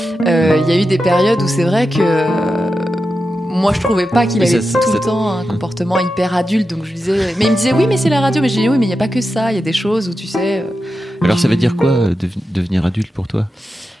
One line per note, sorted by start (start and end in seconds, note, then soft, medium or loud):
0.00 0.19 A3 soft
0.00 0.46 D4 soft
0.00 0.47 F4 soft
0.00 0.50 D5 medium
0.20 0.49 A#3 medium
0.49 1.37 C3 medium
0.49 2.25 C4 soft
0.49 2.25 D#4 soft
0.49 2.26 F#4 soft
0.49 0.99 D#5 medium
1.00 1.09 B4 medium
1.11 1.99 C5 medium
1.38 1.98 C#3 soft
1.95 2.27 D#3 soft
2.00 3.84 A4 medium
2.27 4.09 F3 medium
2.27 4.09 A3 soft
2.27 4.10 D#4 soft
3.85 4.74 C#5 medium
4.12 7.41 A#2 medium
4.12 7.68 A#3 soft
4.12 5.04 G#4 soft
4.75 5.95 C5 medium
5.05 7.69 G#4 soft
5.95 7.43 C#5 medium
7.42 7.71 A#2 medium
7.42 10.04 D5 medium
7.71 11.17 C3 medium
7.71 11.21 G3 soft
7.71 8.57 E4 soft
7.71 8.28 G4 soft
8.29 10.33 G4 soft
8.57 10.34 E4 soft
10.34 11.25 E4 soft
10.34 11.19 G4 soft
11.22 12.06 F3 medium
11.81 12.06 A#4 medium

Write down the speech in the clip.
euh, Il y a eu des périodes où c'est vrai que euh, moi, je trouvais pas qu'il Oui, avait ça, tout le temps un comportement hyper adulte. Donc je disais, mais il me disait oui, mais c'est la radio. Mais je disais oui, mais il y a pas que ça. Il y a des choses où tu sais. euh, Alors ça veut dire quoi dev- devenir adulte pour toi?